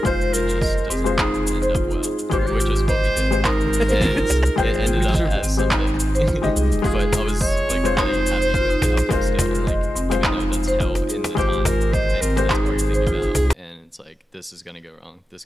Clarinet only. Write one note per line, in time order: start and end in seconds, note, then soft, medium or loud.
0.05 0.35 C5 loud
0.33 0.89 A#4 loud
0.90 1.99 G#4 medium
2.32 2.40 G4 loud
2.39 2.49 F4 medium
2.47 2.88 G4 loud
2.88 3.46 C5 loud
3.45 4.59 A#4 loud
4.58 5.14 G#4 loud
6.84 7.37 G#4 loud
7.40 7.99 C#5 loud
7.97 9.12 C5 loud
9.10 9.67 A#4 medium
11.37 11.67 G4 loud
11.65 11.95 A#4 loud
11.93 12.23 C5 loud
12.21 12.49 A#4 loud
12.50 13.53 G#4 loud